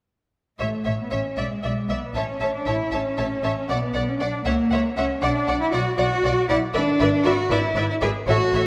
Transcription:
0.59 0.68 A1 soft
0.59 0.96 A3 medium
0.59 0.67 C#5 soft
0.59 0.67 E5 soft
0.59 0.68 E5 soft
0.85 0.94 A1 soft
0.85 0.93 C#5 soft
0.85 0.93 E5 soft
0.99 1.12 B3 medium
1.11 1.20 A1 soft
1.11 1.38 C#4 medium
1.11 1.19 C#5 soft
1.11 1.19 E5 soft
1.37 1.46 B1 medium
1.37 1.89 G#3 medium
1.37 1.46 D5 soft
1.37 1.45 E5 soft
1.64 1.72 B1 medium
1.64 1.72 D5 soft
1.64 1.72 E5 soft
1.89 1.98 B1 medium
1.89 2.15 B3 medium
1.89 1.97 D5 soft
1.89 1.97 E5 soft
2.15 2.24 A1 medium
2.15 2.54 C#4 medium
2.15 2.24 C#5 soft
2.15 2.23 E5 soft
2.15 2.23 A5 soft
2.41 2.50 A1 soft
2.41 2.50 C#5 soft
2.41 2.49 E5 soft
2.41 2.49 A5 soft
2.55 2.67 D4 medium
2.66 2.76 A1 soft
2.66 2.92 E4 medium
2.66 2.75 C#5 soft
2.66 2.74 E5 soft
2.66 2.75 A5 soft
2.92 3.01 A1 medium
2.92 3.68 C#4 medium
2.92 3.01 C#5 soft
2.92 3.00 E5 soft
2.92 3.00 A5 soft
3.18 3.27 A1 medium
3.18 3.26 C#5 soft
3.18 3.26 E5 soft
3.18 3.26 A5 soft
3.44 3.52 A1 medium
3.44 3.52 C#5 soft
3.44 3.52 E5 soft
3.44 3.52 A5 soft
3.69 3.78 B1 medium
3.69 4.07 B3 medium
3.69 3.77 D5 medium
3.69 3.78 D5 medium
3.69 3.77 F#5 medium
3.94 4.03 B1 medium
3.94 4.02 D5 soft
3.94 4.03 D5 soft
3.94 4.02 F#5 soft
4.08 4.20 C#4 medium
4.20 4.28 B1 medium
4.20 4.45 D4 medium
4.20 4.28 D5 soft
4.20 4.29 D5 medium
4.20 4.28 F#5 soft
4.45 4.54 C#2 medium
4.45 4.96 A#3 medium
4.45 4.54 C#5 medium
4.45 4.53 E5 medium
4.45 4.53 F#5 medium
4.71 4.79 C#2 medium
4.71 4.80 C#5 medium
4.71 4.80 E5 soft
4.71 4.79 F#5 medium
4.97 5.05 C#2 medium
4.97 5.22 C#4 medium
4.97 5.06 C#5 soft
4.97 5.05 E5 soft
4.97 5.05 F#5 medium
5.22 5.31 B1 medium
5.22 5.60 D4 medium
5.22 5.31 D5 medium
5.22 5.30 F#5 medium
5.48 5.57 B1 medium
5.48 5.56 D5 medium
5.48 5.56 F#5 medium
5.61 5.73 E4 medium
5.73 5.82 B1 medium
5.73 5.97 F#4 medium
5.73 5.81 D5 medium
5.73 5.82 F#5 medium
5.97 6.07 B1 medium
5.97 6.48 F#4 loud
5.97 6.05 D5 medium
5.97 6.06 D5 medium
5.97 6.06 F#5 medium
6.24 6.32 B1 medium
6.24 6.32 D5 medium
6.24 6.33 D5 medium
6.24 6.32 F#5 medium
6.49 6.58 B1 medium
6.49 6.57 E4 medium
6.49 6.57 D5 medium
6.49 6.57 F#5 medium
6.74 6.83 G#1 medium
6.74 7.24 D4 loud
6.74 6.83 B4 medium
6.74 6.82 D5 medium
6.74 6.82 E5 medium
7.00 7.08 G#1 medium
7.00 7.09 B4 medium
7.00 7.08 D5 medium
7.00 7.08 E5 medium
7.25 7.33 G#1 medium
7.25 7.51 F#4 loud
7.25 7.33 B4 medium
7.25 7.33 D5 medium
7.25 7.33 E5 medium
7.50 7.59 G#1 medium
7.50 7.89 E4 medium
7.50 7.58 B4 medium
7.50 7.59 D5 medium
7.50 7.59 E5 medium
7.76 7.85 G#1 medium
7.76 7.85 B4 medium
7.76 7.84 D5 medium
7.76 7.85 E5 medium
7.90 7.95 E4 medium
8.01 8.11 G#1 medium
8.01 8.10 G#4 medium
8.01 8.10 B4 medium
8.01 8.09 D5 medium
8.01 8.10 E5 medium
8.27 8.37 A1 medium
8.27 8.66 F#4 loud
8.27 8.37 A4 medium
8.27 8.35 C#5 medium
8.27 8.37 E5 medium
8.53 8.62 A1 medium
8.53 8.63 A4 medium
8.53 8.61 C#5 medium
8.53 8.63 E5 medium

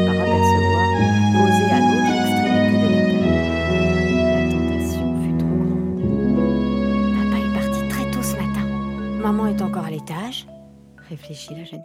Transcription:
0.00 0.18 F#2 soft
0.00 0.95 F#2 soft
0.00 0.63 F#3 soft
0.00 0.12 A#3 soft
0.00 0.49 F#4 soft
0.00 0.23 D#5 medium
0.26 0.90 F#2 soft
0.26 0.84 A#3 soft
0.26 0.98 A#5 medium
0.63 0.98 F#3 soft
0.97 1.62 G#2 soft
0.97 3.21 G#2 soft
0.97 2.05 G#5 medium
1.34 1.93 F#3 soft
1.71 2.37 G#2 soft
1.71 2.31 B3 soft
2.08 2.70 D#4 soft
2.08 2.46 F#5 medium
2.46 3.15 G#2 soft
2.46 3.09 B3 soft
2.46 3.25 D#5 medium
2.86 3.25 F#3 soft
3.25 5.99 E2 soft
3.25 4.00 E2 medium
3.25 4.98 E5 medium
3.68 4.37 F#3 soft
4.10 4.91 E2 soft
4.10 4.82 B3 soft
4.54 5.31 E4 soft
5.00 5.92 E2 soft
5.00 5.82 B3 soft
5.51 6.03 F#3 soft
6.03 9.59 C#2 soft
6.03 9.59 C#5 soft
6.10 9.66 C#3 soft
6.17 9.73 G#3 soft
6.24 9.80 B3 soft
6.30 9.87 E4 soft
6.37 9.94 B4 soft

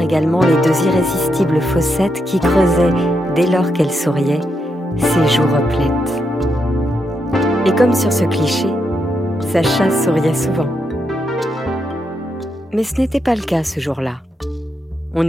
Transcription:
0.00 0.37 G2 medium
0.00 0.41 A#3 medium
0.00 0.38 C4 medium
0.00 0.38 D4 medium
0.00 0.38 F4 medium
0.00 0.38 A4 loud
0.41 2.39 C3 medium
0.41 2.39 D4 medium
0.41 2.40 E4 medium
0.41 2.40 G4 medium
0.41 2.40 A#4 medium
2.43 4.70 F3 medium
2.43 4.70 C4 medium
2.43 4.71 D4 medium
2.43 4.71 G4 medium
2.43 4.71 A4 medium
5.02 7.29 A#2 medium
5.02 7.30 C4 medium
5.02 7.30 D4 medium
5.02 7.30 F4 medium
5.02 7.31 A4 medium
7.33 9.60 G2 medium
7.33 9.60 A#3 medium
7.33 9.61 C4 medium
7.33 9.61 D4 medium
7.33 9.61 F4 medium
7.33 9.61 A4 medium
9.64 11.62 C3 medium
9.64 11.62 A#3 medium
9.64 11.63 D4 medium
9.64 11.06 E4 medium
9.64 11.07 G4 medium
11.09 11.27 E4 medium
11.09 11.27 G4 medium
11.28 11.38 G4 medium
11.28 11.37 A#4 medium
11.38 11.56 A4 medium
11.38 11.56 C5 medium
11.57 11.84 C5 medium
11.57 11.84 E5 medium
11.66 13.93 F2 medium
11.66 13.93 A3 medium
11.66 13.93 C4 medium
11.66 13.94 D4 medium
11.66 13.94 G4 medium

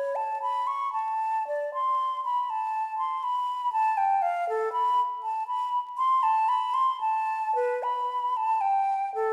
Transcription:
0.00 0.17 C#5 medium
0.15 0.41 A5 medium
0.42 0.68 B5 medium
0.67 0.92 C#6 medium
0.93 1.47 A5 medium
1.47 1.73 D5 loud
1.74 2.23 C6 medium
2.25 2.51 B5 medium
2.50 2.98 A5 loud
2.98 3.25 C6 medium
3.23 3.72 B5 loud
3.73 3.99 A5 loud
3.97 4.23 G5 medium
4.22 4.47 F5 loud
4.49 4.72 A4 loud
4.72 5.00 B5 loud
5.23 5.47 A5 medium
5.47 5.80 B5 medium
5.98 6.24 C6 loud
6.23 6.50 A5 loud
6.48 6.75 B5 loud
6.74 7.00 C6 loud
7.01 7.54 A5 loud
7.55 7.84 B4 loud
7.83 8.38 B5 medium
8.37 8.62 A5 loud
8.61 9.13 G5 loud
9.15 9.33 A4 loud

